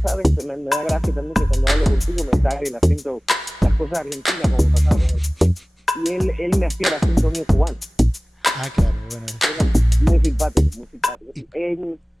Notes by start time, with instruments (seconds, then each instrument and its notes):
Already playing: fm bass A#1
0.08 cabasa
0.25 fm bass D2, closed hi-hat, cabasa
0.40 cabasa
0.72 cabasa, low woodblock
0.89 kick, closed hi-hat, cabasa
1.04 kick, cabasa
1.36 fm bass F1, kick, cabasa, low woodblock
1.53 closed hi-hat, cabasa
1.68 clap, cabasa
1.86 kick, closed hi-hat
2.01 cabasa
2.18 closed hi-hat, cabasa
2.33 fm bass C2, kick, cabasa
2.51 closed hi-hat
2.66 cabasa
2.83 fm bass E2, closed hi-hat, cabasa
2.98 cabasa
3.30 clap, cabasa, low woodblock
3.47 closed hi-hat, cabasa
3.62 fm bass G1, kick, cabasa
3.95 cabasa
4.12 closed hi-hat, cabasa
4.27 clap, cabasa
4.44 kick, closed hi-hat
4.59 fm bass D2, cabasa
4.77 closed hi-hat, cabasa
4.91 kick, cabasa
5.09 closed hi-hat
5.24 cabasa
5.41 fm bass F2, closed hi-hat, cabasa
5.56 cabasa
5.88 cabasa, low woodblock
6.06 closed hi-hat, cabasa
6.20 kick, cabasa
6.53 kick, cabasa
6.70 closed hi-hat, cabasa
6.85 clap, cabasa
7.02 kick, closed hi-hat
7.17 fm bass A1, cabasa
7.35 closed hi-hat, cabasa
7.49 fm bass G1, kick, cabasa
7.67 closed hi-hat
7.82 cabasa
7.99 fm bass A#1, closed hi-hat, cabasa
8.14 cabasa
8.46 clap, cabasa, low woodblock
8.63 closed hi-hat, cabasa
8.78 fm bass D1, kick, cabasa
9.11 cabasa
9.28 closed hi-hat, cabasa
9.42 clap, cabasa
9.60 kick, closed hi-hat
9.75 fm bass A#1, cabasa
9.92 closed hi-hat, cabasa
10.07 kick, cabasa
10.25 closed hi-hat
10.40 cabasa
10.57 fm bass D2, closed hi-hat, cabasa
10.72 cabasa
11.04 cabasa, low woodblock